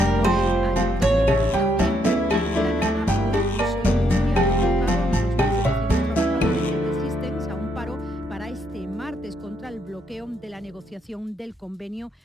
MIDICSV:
0, 0, Header, 1, 7, 480
1, 0, Start_track
1, 0, Key_signature, -1, "minor"
1, 0, Tempo, 513259
1, 231, Time_signature, 4, 2, 24, 8
1, 11386, End_track
2, 0, Start_track
2, 0, Title_t, "Cuban tres"
2, 0, Program_c, 0, 25
2, 0, Note_on_c, 0, 70, 82
2, 214, Note_off_c, 0, 70, 0
2, 228, Note_on_c, 0, 72, 98
2, 951, Note_off_c, 0, 72, 0
2, 955, Note_on_c, 0, 73, 104
2, 1638, Note_off_c, 0, 73, 0
2, 11386, End_track
3, 0, Start_track
3, 0, Title_t, "Grand piano"
3, 0, Program_c, 1, 0
3, 0, Note_on_c, 1, 55, 96
3, 0, Note_on_c, 1, 67, 93
3, 0, Note_on_c, 1, 79, 96
3, 187, Note_off_c, 1, 55, 0
3, 188, Note_off_c, 1, 67, 0
3, 190, Note_off_c, 1, 79, 0
3, 230, Note_on_c, 1, 55, 94
3, 233, Note_on_c, 1, 67, 93
3, 237, Note_on_c, 1, 79, 86
3, 625, Note_off_c, 1, 55, 0
3, 626, Note_off_c, 1, 67, 0
3, 629, Note_off_c, 1, 79, 0
3, 713, Note_on_c, 1, 60, 67
3, 715, Note_on_c, 1, 72, 74
3, 718, Note_on_c, 1, 77, 71
3, 1107, Note_off_c, 1, 60, 0
3, 1108, Note_off_c, 1, 72, 0
3, 1110, Note_off_c, 1, 77, 0
3, 1193, Note_on_c, 1, 61, 70
3, 1196, Note_on_c, 1, 73, 70
3, 1199, Note_on_c, 1, 76, 78
3, 1390, Note_off_c, 1, 61, 0
3, 1392, Note_off_c, 1, 73, 0
3, 1394, Note_off_c, 1, 76, 0
3, 1432, Note_on_c, 1, 55, 97
3, 1434, Note_on_c, 1, 67, 105
3, 1437, Note_on_c, 1, 79, 102
3, 1630, Note_off_c, 1, 55, 0
3, 1631, Note_off_c, 1, 67, 0
3, 1633, Note_off_c, 1, 79, 0
3, 1674, Note_on_c, 1, 61, 67
3, 1677, Note_on_c, 1, 73, 68
3, 1679, Note_on_c, 1, 76, 72
3, 1871, Note_off_c, 1, 61, 0
3, 1873, Note_off_c, 1, 73, 0
3, 1874, Note_off_c, 1, 76, 0
3, 1915, Note_on_c, 1, 52, 92
3, 1918, Note_on_c, 1, 64, 91
3, 1922, Note_on_c, 1, 76, 85
3, 2113, Note_off_c, 1, 52, 0
3, 2114, Note_off_c, 1, 64, 0
3, 2116, Note_off_c, 1, 76, 0
3, 2393, Note_on_c, 1, 57, 70
3, 2395, Note_on_c, 1, 69, 71
3, 2398, Note_on_c, 1, 74, 72
3, 2788, Note_off_c, 1, 57, 0
3, 2790, Note_off_c, 1, 69, 0
3, 2792, Note_off_c, 1, 74, 0
3, 2877, Note_on_c, 1, 55, 91
3, 2880, Note_on_c, 1, 67, 88
3, 2882, Note_on_c, 1, 79, 94
3, 3272, Note_off_c, 1, 55, 0
3, 3273, Note_off_c, 1, 67, 0
3, 3275, Note_off_c, 1, 79, 0
3, 3355, Note_on_c, 1, 58, 90
3, 3357, Note_on_c, 1, 70, 93
3, 3359, Note_on_c, 1, 74, 95
3, 3553, Note_off_c, 1, 58, 0
3, 3554, Note_off_c, 1, 70, 0
3, 3556, Note_off_c, 1, 74, 0
3, 3597, Note_on_c, 1, 58, 73
3, 3600, Note_on_c, 1, 70, 74
3, 3602, Note_on_c, 1, 74, 67
3, 3992, Note_off_c, 1, 58, 0
3, 3994, Note_off_c, 1, 70, 0
3, 3995, Note_off_c, 1, 74, 0
3, 4076, Note_on_c, 1, 55, 90
3, 4078, Note_on_c, 1, 67, 92
3, 4081, Note_on_c, 1, 79, 83
3, 4471, Note_off_c, 1, 55, 0
3, 4473, Note_off_c, 1, 67, 0
3, 4474, Note_off_c, 1, 79, 0
3, 4556, Note_on_c, 1, 60, 69
3, 4558, Note_on_c, 1, 72, 72
3, 4561, Note_on_c, 1, 77, 68
3, 4952, Note_off_c, 1, 60, 0
3, 4953, Note_off_c, 1, 72, 0
3, 4955, Note_off_c, 1, 77, 0
3, 5038, Note_on_c, 1, 55, 83
3, 5041, Note_on_c, 1, 67, 81
3, 5043, Note_on_c, 1, 79, 91
3, 5236, Note_off_c, 1, 55, 0
3, 5238, Note_off_c, 1, 67, 0
3, 5239, Note_off_c, 1, 79, 0
3, 5281, Note_on_c, 1, 61, 92
3, 5283, Note_on_c, 1, 73, 82
3, 5285, Note_on_c, 1, 76, 91
3, 5675, Note_off_c, 1, 61, 0
3, 5676, Note_off_c, 1, 73, 0
3, 5677, Note_off_c, 1, 76, 0
3, 5760, Note_on_c, 1, 52, 86
3, 5763, Note_on_c, 1, 64, 93
3, 5767, Note_on_c, 1, 76, 86
3, 5958, Note_off_c, 1, 52, 0
3, 5959, Note_off_c, 1, 64, 0
3, 5962, Note_off_c, 1, 76, 0
3, 5994, Note_on_c, 1, 50, 98
3, 5998, Note_on_c, 1, 57, 80
3, 5999, Note_on_c, 1, 62, 88
3, 6001, Note_on_c, 1, 64, 92
3, 6004, Note_on_c, 1, 69, 102
3, 10166, Note_off_c, 1, 50, 0
3, 10170, Note_off_c, 1, 57, 0
3, 10171, Note_off_c, 1, 62, 0
3, 10173, Note_off_c, 1, 64, 0
3, 10176, Note_off_c, 1, 69, 0
3, 11386, End_track
4, 0, Start_track
4, 0, Title_t, "Steel-string acoustic guitar"
4, 0, Program_c, 2, 25
4, 0, Note_on_c, 2, 62, 75
4, 0, Note_on_c, 2, 67, 66
4, 4, Note_on_c, 2, 58, 66
4, 9, Note_on_c, 2, 55, 62
4, 222, Note_off_c, 2, 67, 0
4, 225, Note_off_c, 2, 55, 0
4, 225, Note_off_c, 2, 62, 0
4, 228, Note_off_c, 2, 58, 0
4, 228, Note_on_c, 2, 53, 72
4, 236, Note_on_c, 2, 55, 90
4, 243, Note_on_c, 2, 60, 81
4, 247, Note_on_c, 2, 65, 91
4, 696, Note_off_c, 2, 53, 0
4, 705, Note_off_c, 2, 55, 0
4, 707, Note_on_c, 2, 53, 55
4, 709, Note_off_c, 2, 60, 0
4, 710, Note_off_c, 2, 65, 0
4, 714, Note_on_c, 2, 55, 55
4, 719, Note_on_c, 2, 60, 55
4, 724, Note_on_c, 2, 65, 65
4, 1179, Note_off_c, 2, 55, 0
4, 1181, Note_off_c, 2, 53, 0
4, 1187, Note_off_c, 2, 60, 0
4, 1190, Note_off_c, 2, 65, 0
4, 1670, Note_on_c, 2, 52, 50
4, 1678, Note_on_c, 2, 55, 52
4, 1683, Note_on_c, 2, 61, 57
4, 1690, Note_on_c, 2, 64, 60
4, 1897, Note_off_c, 2, 64, 0
4, 1903, Note_off_c, 2, 52, 0
4, 1907, Note_off_c, 2, 55, 0
4, 1908, Note_off_c, 2, 61, 0
4, 1908, Note_on_c, 2, 64, 70
4, 1919, Note_on_c, 2, 61, 71
4, 1927, Note_on_c, 2, 55, 59
4, 2143, Note_off_c, 2, 64, 0
4, 2148, Note_off_c, 2, 61, 0
4, 2150, Note_on_c, 2, 50, 85
4, 2152, Note_off_c, 2, 55, 0
4, 2153, Note_on_c, 2, 53, 69
4, 2159, Note_on_c, 2, 57, 83
4, 2163, Note_on_c, 2, 62, 91
4, 2167, Note_on_c, 2, 64, 87
4, 2374, Note_off_c, 2, 64, 0
4, 2381, Note_off_c, 2, 62, 0
4, 2384, Note_off_c, 2, 50, 0
4, 2385, Note_off_c, 2, 53, 0
4, 2386, Note_on_c, 2, 64, 83
4, 2388, Note_off_c, 2, 57, 0
4, 2393, Note_on_c, 2, 62, 79
4, 2400, Note_on_c, 2, 57, 74
4, 2406, Note_on_c, 2, 53, 55
4, 2622, Note_off_c, 2, 53, 0
4, 2622, Note_off_c, 2, 64, 0
4, 2625, Note_off_c, 2, 62, 0
4, 2629, Note_off_c, 2, 57, 0
4, 2633, Note_on_c, 2, 53, 54
4, 2641, Note_on_c, 2, 57, 53
4, 2646, Note_on_c, 2, 62, 60
4, 2650, Note_on_c, 2, 64, 64
4, 3106, Note_off_c, 2, 53, 0
4, 3107, Note_off_c, 2, 62, 0
4, 3110, Note_off_c, 2, 57, 0
4, 3115, Note_off_c, 2, 64, 0
4, 3590, Note_on_c, 2, 55, 51
4, 3598, Note_on_c, 2, 58, 60
4, 3605, Note_on_c, 2, 62, 56
4, 3608, Note_on_c, 2, 67, 64
4, 3821, Note_off_c, 2, 67, 0
4, 3825, Note_off_c, 2, 55, 0
4, 3827, Note_off_c, 2, 62, 0
4, 3829, Note_off_c, 2, 58, 0
4, 3833, Note_on_c, 2, 67, 74
4, 3838, Note_on_c, 2, 62, 65
4, 3845, Note_on_c, 2, 58, 66
4, 3850, Note_on_c, 2, 55, 56
4, 4067, Note_off_c, 2, 67, 0
4, 4068, Note_off_c, 2, 55, 0
4, 4069, Note_off_c, 2, 62, 0
4, 4071, Note_on_c, 2, 53, 75
4, 4073, Note_off_c, 2, 58, 0
4, 4079, Note_on_c, 2, 55, 76
4, 4083, Note_on_c, 2, 60, 87
4, 4089, Note_on_c, 2, 65, 87
4, 4302, Note_off_c, 2, 65, 0
4, 4306, Note_off_c, 2, 53, 0
4, 4310, Note_off_c, 2, 55, 0
4, 4312, Note_off_c, 2, 60, 0
4, 4313, Note_on_c, 2, 65, 79
4, 4323, Note_on_c, 2, 60, 74
4, 4330, Note_on_c, 2, 55, 59
4, 4547, Note_off_c, 2, 65, 0
4, 4550, Note_off_c, 2, 55, 0
4, 4552, Note_off_c, 2, 60, 0
4, 4555, Note_on_c, 2, 53, 52
4, 4561, Note_on_c, 2, 55, 59
4, 4566, Note_on_c, 2, 60, 64
4, 4574, Note_on_c, 2, 65, 60
4, 5028, Note_off_c, 2, 53, 0
4, 5031, Note_off_c, 2, 55, 0
4, 5034, Note_off_c, 2, 60, 0
4, 5038, Note_off_c, 2, 65, 0
4, 5519, Note_on_c, 2, 52, 53
4, 5527, Note_on_c, 2, 55, 48
4, 5533, Note_on_c, 2, 61, 53
4, 5535, Note_on_c, 2, 64, 60
4, 5747, Note_off_c, 2, 64, 0
4, 5751, Note_off_c, 2, 52, 0
4, 5755, Note_off_c, 2, 55, 0
4, 5756, Note_off_c, 2, 61, 0
4, 5758, Note_on_c, 2, 64, 71
4, 5767, Note_on_c, 2, 61, 67
4, 5774, Note_on_c, 2, 55, 62
4, 5990, Note_off_c, 2, 64, 0
4, 5995, Note_off_c, 2, 61, 0
4, 5998, Note_off_c, 2, 55, 0
4, 5998, Note_on_c, 2, 50, 82
4, 6004, Note_on_c, 2, 53, 80
4, 6012, Note_on_c, 2, 57, 78
4, 6019, Note_on_c, 2, 62, 80
4, 6025, Note_on_c, 2, 64, 79
4, 10208, Note_off_c, 2, 50, 0
4, 10214, Note_off_c, 2, 53, 0
4, 10222, Note_off_c, 2, 57, 0
4, 10228, Note_off_c, 2, 62, 0
4, 10234, Note_off_c, 2, 64, 0
4, 11386, End_track
5, 0, Start_track
5, 0, Title_t, "Upright bass"
5, 0, Program_c, 3, 32
5, 0, Note_on_c, 3, 29, 96
5, 889, Note_off_c, 3, 29, 0
5, 950, Note_on_c, 3, 33, 102
5, 1399, Note_off_c, 3, 33, 0
5, 1428, Note_on_c, 3, 37, 75
5, 1655, Note_off_c, 3, 37, 0
5, 1671, Note_on_c, 3, 38, 92
5, 2814, Note_off_c, 3, 38, 0
5, 2871, Note_on_c, 3, 31, 93
5, 3558, Note_off_c, 3, 31, 0
5, 3593, Note_on_c, 3, 29, 88
5, 4736, Note_off_c, 3, 29, 0
5, 4793, Note_on_c, 3, 33, 101
5, 5480, Note_off_c, 3, 33, 0
5, 5513, Note_on_c, 3, 38, 97
5, 5941, Note_off_c, 3, 38, 0
5, 5994, Note_on_c, 3, 38, 89
5, 10166, Note_off_c, 3, 38, 0
5, 11386, End_track
6, 0, Start_track
6, 0, Title_t, "Muted steel-string acoustic guitar strokes"
6, 1188, Note_on_c, 9, 29, 65
6, 1281, Note_off_c, 9, 29, 0
6, 3113, Note_on_c, 9, 29, 65
6, 3206, Note_off_c, 9, 29, 0
6, 5041, Note_on_c, 9, 29, 68
6, 5135, Note_off_c, 9, 29, 0
6, 11386, End_track
7, 0, Start_track
7, 0, Title_t, "Drums"
7, 230, Note_on_c, 9, 56, 100
7, 230, Note_on_c, 9, 74, 70
7, 232, Note_on_c, 9, 63, 37
7, 232, Note_on_c, 9, 68, 106
7, 234, Note_on_c, 9, 75, 61
7, 323, Note_off_c, 9, 56, 0
7, 324, Note_off_c, 9, 74, 0
7, 325, Note_off_c, 9, 63, 0
7, 326, Note_off_c, 9, 68, 0
7, 327, Note_off_c, 9, 75, 0
7, 472, Note_on_c, 9, 63, 33
7, 565, Note_off_c, 9, 63, 0
7, 709, Note_on_c, 9, 73, 75
7, 711, Note_on_c, 9, 66, 57
7, 711, Note_on_c, 9, 68, 82
7, 713, Note_on_c, 9, 63, 88
7, 716, Note_on_c, 9, 56, 73
7, 803, Note_off_c, 9, 73, 0
7, 805, Note_off_c, 9, 66, 0
7, 805, Note_off_c, 9, 68, 0
7, 807, Note_off_c, 9, 63, 0
7, 809, Note_off_c, 9, 56, 0
7, 951, Note_on_c, 9, 73, 65
7, 952, Note_on_c, 9, 68, 76
7, 957, Note_on_c, 9, 63, 35
7, 1045, Note_off_c, 9, 68, 0
7, 1045, Note_off_c, 9, 73, 0
7, 1051, Note_off_c, 9, 63, 0
7, 1190, Note_on_c, 9, 74, 79
7, 1194, Note_on_c, 9, 56, 111
7, 1196, Note_on_c, 9, 63, 39
7, 1196, Note_on_c, 9, 64, 97
7, 1196, Note_on_c, 9, 68, 98
7, 1196, Note_on_c, 9, 75, 65
7, 1284, Note_off_c, 9, 74, 0
7, 1288, Note_off_c, 9, 56, 0
7, 1289, Note_off_c, 9, 75, 0
7, 1290, Note_off_c, 9, 63, 0
7, 1290, Note_off_c, 9, 64, 0
7, 1290, Note_off_c, 9, 68, 0
7, 1436, Note_on_c, 9, 56, 76
7, 1437, Note_on_c, 9, 63, 38
7, 1529, Note_off_c, 9, 56, 0
7, 1531, Note_off_c, 9, 63, 0
7, 1673, Note_on_c, 9, 73, 72
7, 1676, Note_on_c, 9, 56, 74
7, 1677, Note_on_c, 9, 65, 103
7, 1677, Note_on_c, 9, 68, 85
7, 1679, Note_on_c, 9, 63, 92
7, 1767, Note_off_c, 9, 73, 0
7, 1770, Note_off_c, 9, 56, 0
7, 1770, Note_off_c, 9, 65, 0
7, 1770, Note_off_c, 9, 68, 0
7, 1773, Note_off_c, 9, 63, 0
7, 1914, Note_on_c, 9, 73, 76
7, 1915, Note_on_c, 9, 66, 111
7, 1918, Note_on_c, 9, 63, 74
7, 2007, Note_off_c, 9, 73, 0
7, 2008, Note_off_c, 9, 66, 0
7, 2012, Note_off_c, 9, 63, 0
7, 2156, Note_on_c, 9, 68, 107
7, 2156, Note_on_c, 9, 74, 69
7, 2158, Note_on_c, 9, 56, 100
7, 2158, Note_on_c, 9, 75, 60
7, 2162, Note_on_c, 9, 63, 38
7, 2249, Note_off_c, 9, 74, 0
7, 2250, Note_off_c, 9, 68, 0
7, 2251, Note_off_c, 9, 56, 0
7, 2252, Note_off_c, 9, 75, 0
7, 2256, Note_off_c, 9, 63, 0
7, 2401, Note_on_c, 9, 63, 33
7, 2495, Note_off_c, 9, 63, 0
7, 2634, Note_on_c, 9, 66, 57
7, 2634, Note_on_c, 9, 68, 107
7, 2636, Note_on_c, 9, 75, 75
7, 2637, Note_on_c, 9, 73, 73
7, 2638, Note_on_c, 9, 56, 71
7, 2639, Note_on_c, 9, 63, 94
7, 2728, Note_off_c, 9, 66, 0
7, 2728, Note_off_c, 9, 68, 0
7, 2730, Note_off_c, 9, 75, 0
7, 2731, Note_off_c, 9, 56, 0
7, 2731, Note_off_c, 9, 73, 0
7, 2733, Note_off_c, 9, 63, 0
7, 2876, Note_on_c, 9, 56, 73
7, 2878, Note_on_c, 9, 73, 70
7, 2970, Note_off_c, 9, 56, 0
7, 2971, Note_off_c, 9, 73, 0
7, 3117, Note_on_c, 9, 68, 83
7, 3119, Note_on_c, 9, 74, 74
7, 3120, Note_on_c, 9, 63, 37
7, 3123, Note_on_c, 9, 56, 110
7, 3210, Note_off_c, 9, 68, 0
7, 3212, Note_off_c, 9, 74, 0
7, 3214, Note_off_c, 9, 63, 0
7, 3216, Note_off_c, 9, 56, 0
7, 3357, Note_on_c, 9, 75, 71
7, 3361, Note_on_c, 9, 68, 96
7, 3363, Note_on_c, 9, 63, 38
7, 3451, Note_off_c, 9, 75, 0
7, 3455, Note_off_c, 9, 68, 0
7, 3457, Note_off_c, 9, 63, 0
7, 3597, Note_on_c, 9, 73, 72
7, 3601, Note_on_c, 9, 63, 95
7, 3601, Note_on_c, 9, 66, 86
7, 3603, Note_on_c, 9, 56, 71
7, 3690, Note_off_c, 9, 73, 0
7, 3695, Note_off_c, 9, 63, 0
7, 3695, Note_off_c, 9, 66, 0
7, 3696, Note_off_c, 9, 56, 0
7, 3840, Note_on_c, 9, 68, 76
7, 3840, Note_on_c, 9, 73, 80
7, 3841, Note_on_c, 9, 63, 86
7, 3842, Note_on_c, 9, 56, 72
7, 3933, Note_off_c, 9, 73, 0
7, 3934, Note_off_c, 9, 63, 0
7, 3934, Note_off_c, 9, 68, 0
7, 3935, Note_off_c, 9, 56, 0
7, 4080, Note_on_c, 9, 56, 96
7, 4080, Note_on_c, 9, 74, 64
7, 4080, Note_on_c, 9, 75, 73
7, 4082, Note_on_c, 9, 68, 109
7, 4174, Note_off_c, 9, 56, 0
7, 4174, Note_off_c, 9, 74, 0
7, 4174, Note_off_c, 9, 75, 0
7, 4176, Note_off_c, 9, 68, 0
7, 4321, Note_on_c, 9, 63, 32
7, 4415, Note_off_c, 9, 63, 0
7, 4559, Note_on_c, 9, 63, 88
7, 4560, Note_on_c, 9, 73, 80
7, 4562, Note_on_c, 9, 66, 55
7, 4562, Note_on_c, 9, 68, 89
7, 4564, Note_on_c, 9, 56, 75
7, 4653, Note_off_c, 9, 63, 0
7, 4653, Note_off_c, 9, 73, 0
7, 4656, Note_off_c, 9, 66, 0
7, 4656, Note_off_c, 9, 68, 0
7, 4658, Note_off_c, 9, 56, 0
7, 4799, Note_on_c, 9, 73, 69
7, 4800, Note_on_c, 9, 63, 38
7, 4801, Note_on_c, 9, 68, 80
7, 4893, Note_off_c, 9, 63, 0
7, 4893, Note_off_c, 9, 73, 0
7, 4895, Note_off_c, 9, 68, 0
7, 5041, Note_on_c, 9, 56, 116
7, 5041, Note_on_c, 9, 63, 39
7, 5041, Note_on_c, 9, 64, 86
7, 5041, Note_on_c, 9, 68, 100
7, 5041, Note_on_c, 9, 74, 73
7, 5041, Note_on_c, 9, 75, 71
7, 5134, Note_off_c, 9, 56, 0
7, 5134, Note_off_c, 9, 63, 0
7, 5134, Note_off_c, 9, 64, 0
7, 5134, Note_off_c, 9, 68, 0
7, 5135, Note_off_c, 9, 74, 0
7, 5135, Note_off_c, 9, 75, 0
7, 5281, Note_on_c, 9, 56, 78
7, 5284, Note_on_c, 9, 63, 35
7, 5284, Note_on_c, 9, 64, 83
7, 5375, Note_off_c, 9, 56, 0
7, 5378, Note_off_c, 9, 63, 0
7, 5378, Note_off_c, 9, 64, 0
7, 5520, Note_on_c, 9, 56, 72
7, 5520, Note_on_c, 9, 63, 98
7, 5521, Note_on_c, 9, 73, 75
7, 5522, Note_on_c, 9, 66, 88
7, 5522, Note_on_c, 9, 68, 83
7, 5613, Note_off_c, 9, 63, 0
7, 5614, Note_off_c, 9, 56, 0
7, 5614, Note_off_c, 9, 73, 0
7, 5615, Note_off_c, 9, 66, 0
7, 5615, Note_off_c, 9, 68, 0
7, 5761, Note_on_c, 9, 63, 70
7, 5761, Note_on_c, 9, 73, 75
7, 5854, Note_off_c, 9, 63, 0
7, 5854, Note_off_c, 9, 73, 0
7, 5998, Note_on_c, 9, 61, 105
7, 5999, Note_on_c, 9, 64, 105
7, 6000, Note_on_c, 9, 75, 102
7, 6001, Note_on_c, 9, 74, 89
7, 6002, Note_on_c, 9, 66, 97
7, 6092, Note_off_c, 9, 61, 0
7, 6093, Note_off_c, 9, 64, 0
7, 6093, Note_off_c, 9, 75, 0
7, 6094, Note_off_c, 9, 74, 0
7, 6096, Note_off_c, 9, 66, 0
7, 11386, End_track
0, 0, End_of_file